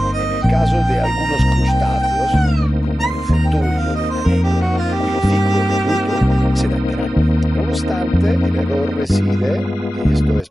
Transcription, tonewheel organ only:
Already playing: A#3 C4 D#4
1.36 A#3 C4 D#4
5.22 A#3 C4 D#4
9.09 G#3 B3 F4

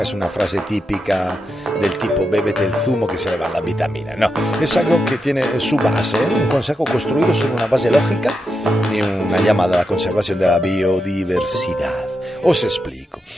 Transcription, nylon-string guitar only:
0.04 C4 F#5
0.23 E5
0.41 E5
0.59 E4
1.13 G3
1.48 D3
1.68 A4
1.75 C#5
1.84 E5
2.03 F#4
2.09 D5
2.21 C#5
2.33 D5
2.48 C#5
2.56 A2 D5
2.75 D5
2.92 G3 A#4
3.20 A4
3.28 G4
3.56 A#4
3.63 A2 A4
4.17 D4
4.36 A2 E3 A3 C#4 E4 A4
4.53 A3 C#4 E4 A4
4.71 A3 C#4 E4 A4
4.76 E3 A3 C#4 E4 A4
4.80 E3 A3 C#4 E4 A4
4.85 E3 A3 C#4 E4 A4
4.89 A2 E3 A3 C#4 E4 A4
5.07 muted nylon-string guitar stroke
5.42 A3 C#4 E4 A4
5.61 A3 C#4 E4 A4
5.79 A2 E3 A3 C#4 E4 A4
5.98 A3 C#4 E4 A4
6.15 A3 C#4 E4 A4
6.20 E3 A3 C#4 E4 A4
6.25 E3 A3 C#4 E4 A4
6.30 A3 C#4 E4 A4
6.34 A2 E3 A3 C#4 E4 A4
6.52 muted nylon-string guitar stroke
6.86 A3 C#4 E4 A4
7.05 A3 C#4 E4 A4
7.22 A2 E3 A3 C#4 E4 A4
7.41 A3 C#4 E4 A4
7.58 muted nylon-string guitar stroke
7.76 A3 C#4 E4 A4
7.84 E3 A3 C#4 E4 A4
7.89 E3 A3 C#4 E4 A4
7.93 A2 E3 A3 C#4 E4 A4
8.11 A3 C#4 E4 A4
8.29 muted nylon-string guitar stroke
8.47 A3 C#4 E4 A4
8.64 A2 E3 A3 C#4 E4 A4
8.84 A3 C#4 E4 A4
9.02 muted nylon-string guitar stroke
9.19 A3 C#4 E4 A4
9.29 E3 A3 C#4 E4 A4
9.33 E3 A3 C#4 E4 A4
9.38 A2 E3 A3 C#4 E4 A4
9.55 A3 C#4 E4 A4
9.73 muted nylon-string guitar stroke
9.91 A3 C#4 E4 A4 A#4
10.10 C3 C5
10.28 G3
10.45 D5
10.63 E5
10.82 D5
10.98 G3
11.36 C5
11.52 C3 C5
11.70 G3
11.89 C4
12.42 G3 B4
12.53 A4
12.62 B4

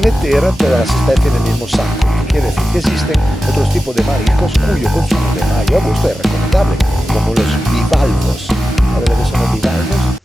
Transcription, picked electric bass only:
0.03 F#1
0.33 B1
0.62 E2
0.89 B1
1.16 A1
1.73 A1
2.01 A1
2.30 E1
2.57 A1
2.84 D2
3.14 G1
3.42 G1
3.98 G1
4.27 G1
4.55 D2
4.85 G1
5.13 B1
5.41 G1
5.68 A1
6.26 A1
6.52 A1
6.80 E1
7.09 A1
7.37 D2
7.66 A#1
7.94 B1
8.49 B1
8.78 B1
9.07 F#1
9.34 B1
9.63 E2
9.91 B1

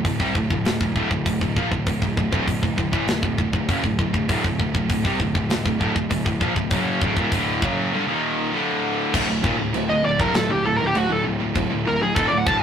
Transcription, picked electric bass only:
0.06 D1
0.20 C2
0.36 D1
0.51 D1
0.67 D1
0.81 D1
0.96 D1
1.11 D1
1.26 D1
1.42 D1
1.57 A#1
1.72 D1
1.87 D1
2.03 D1
2.18 D1
2.33 D1
2.48 D1
2.64 D1
2.78 D1
2.93 A1
3.10 D1
3.23 D1
3.38 D1
3.54 D1
3.70 F#1
3.84 D1
3.99 D1
4.14 D1
4.30 D1
4.45 D1
4.60 D1
4.75 D1
4.90 D1
5.05 C2
5.20 D1
5.35 D1
5.51 D1
5.66 D1
5.81 D1
5.97 D1
6.11 D1
6.26 D1
6.41 A#1
6.57 D1
6.72 F#1
7.02 D1
7.17 D#1
7.32 D1
7.62 F#1
9.15 D1
9.29 D1
9.44 D#1
9.60 D1
9.75 D1
9.90 D1
10.05 D1
10.20 D1
10.36 D1
10.51 D1
10.66 D1
10.81 D1
10.95 D1
11.11 D1
11.27 D1
11.41 D1
11.56 D1
11.72 D1
11.87 D1
12.03 D1
12.17 D#1
12.33 D1
12.47 D1

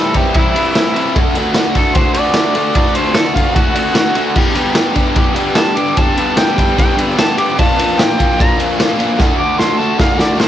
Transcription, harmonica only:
Already playing: A4
0.17 G4
0.35 E4
1.77 A4
1.94 C5
2.14 D5
2.95 C5
3.15 A4
3.34 F4
3.55 F#4
5.56 A5
5.76 D6
5.98 A5
6.37 G5
6.79 G5
7.19 A5
7.38 D6
7.59 A5
8.00 G5
8.41 A#5
9.38 D6
9.58 C6
9.78 A5
9.99 F5
10.20 D5
10.39 C5

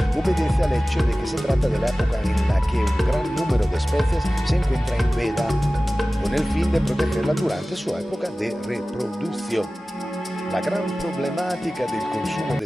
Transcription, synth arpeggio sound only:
0.00 B4
0.63 G#4
0.99 F#4
1.13 F#4
1.24 E4
1.37 G#4
1.49 F#4
1.75 B4
1.99 B4
2.62 A4
3.00 F#4
3.12 F#4
3.24 E4
3.37 A4
3.49 F#4
3.74 B4
3.99 B4
4.62 A4
4.99 F#4
5.12 F#4
5.24 E4
5.37 A4
5.49 F#4
5.74 B4
5.99 B4
6.62 A4
6.99 F#4
7.12 F#4
7.24 E4
7.37 A4

